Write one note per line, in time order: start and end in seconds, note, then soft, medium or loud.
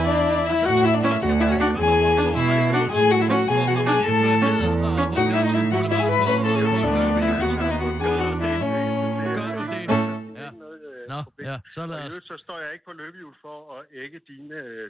0.00 0.46 E2 medium
0.00 0.44 E4 medium
0.06 0.43 D4 medium
0.06 0.48 D5 medium
0.46 0.67 E4 medium
0.46 0.65 E5 medium
0.65 1.13 A2 medium
0.65 0.87 F#4 medium
0.65 0.84 F#5 loud
0.85 0.96 E4 medium
0.85 0.96 E5 medium
0.94 1.03 D4 medium
0.94 1.02 D5 medium
1.03 1.12 C#4 medium
1.03 1.11 E4 medium
1.03 1.21 E5 medium
1.22 1.69 D2 medium
1.22 1.29 F#4 medium
1.22 1.43 F#5 medium
1.40 1.44 E4 medium
1.40 1.50 E5 medium
1.50 1.58 F#4 medium
1.50 1.55 F#5 medium
1.59 1.69 D4 medium
1.59 1.67 F#4 medium
1.59 1.68 F#5 medium
1.78 2.26 E2 medium
1.78 2.34 G#4 medium
1.78 2.34 G#5 loud
2.17 2.25 D4 medium
2.35 2.82 B2 medium
2.35 2.72 E4 medium
2.35 2.72 E5 medium
2.73 2.82 D4 medium
2.73 2.81 F#4 medium
2.73 2.91 F#5 medium
2.91 3.39 A2 medium
2.91 3.13 G#4 medium
2.91 3.13 G#5 loud
3.11 3.23 F#4 medium
3.11 3.20 F#5 medium
3.21 3.30 E4 medium
3.21 3.24 E5 medium
3.30 3.38 C#4 medium
3.30 3.48 F#4 medium
3.30 3.50 F#5 medium
3.48 3.95 B2 medium
3.48 3.56 G#4 medium
3.48 3.69 G#5 loud
3.67 3.77 F#4 medium
3.67 3.76 F#5 medium
3.76 3.86 G#4 medium
3.76 3.85 G#5 medium
3.86 3.95 D4 medium
3.86 4.04 G#4 medium
3.86 4.05 G#5 medium
4.04 4.50 A2 medium
4.04 4.59 A4 medium
4.04 4.59 A5 medium
4.42 4.50 C#4 medium
4.60 5.06 E2 medium
4.97 5.06 C#4 medium
5.15 5.73 A2 medium
5.15 5.68 D#4 medium
5.15 5.24 F#4 medium
5.15 5.33 F#5 medium
5.34 5.44 E4 medium
5.34 5.43 E5 medium
5.44 5.48 D#4 medium
5.44 5.55 D#5 medium
5.53 5.62 E4 medium
5.53 5.71 E5 medium
5.71 6.29 G#2 medium
5.71 6.24 E4 medium
5.71 5.80 F#4 medium
5.71 5.79 F#5 medium
5.90 5.95 E4 medium
5.90 6.01 E5 medium
6.00 6.10 G#4 medium
6.00 6.08 G#5 medium
6.08 6.27 B4 medium
6.08 6.25 B5 medium
6.26 6.85 A2 medium
6.26 6.80 C#4 medium
6.26 6.35 B4 medium
6.26 6.34 B5 medium
6.45 6.57 A4 medium
6.45 6.57 A5 medium
6.55 6.66 G#4 medium
6.55 6.66 G#5 medium
6.65 6.85 A4 medium
6.65 6.78 A5 medium
6.76 6.85 E5 soft
6.83 7.40 D2 medium
6.83 7.96 B3 medium
6.83 7.21 D4 medium
6.83 7.21 D5 medium
7.21 7.29 E4 medium
7.21 7.42 E5 medium
7.40 8.02 D#2 medium
7.40 7.49 F#4 medium
7.40 7.59 F#5 medium
7.60 7.72 E4 medium
7.60 7.70 E5 medium
7.71 7.79 D#4 medium
7.71 7.80 D#5 medium
7.80 7.88 F#4 soft
7.80 8.02 F#5 medium
7.99 8.63 E2 soft
7.99 8.57 D4 soft
7.99 8.19 G#4 medium
7.99 8.20 G#5 medium
8.19 8.27 F#4 soft
8.19 8.28 F#5 medium
8.40 8.63 E4 medium
8.40 8.64 E5 medium
8.61 9.68 A2 soft
8.61 9.16 C#4 soft
8.61 9.25 C#4 soft
8.61 9.25 C#5 medium
9.25 9.33 F#4 medium
9.46 9.57 E4 soft
9.57 9.67 D4 soft
9.68 9.76 E4 soft
9.88 10.11 A2 medium
9.88 10.11 A3 soft
9.88 10.11 C#4 medium
9.88 10.11 A4 medium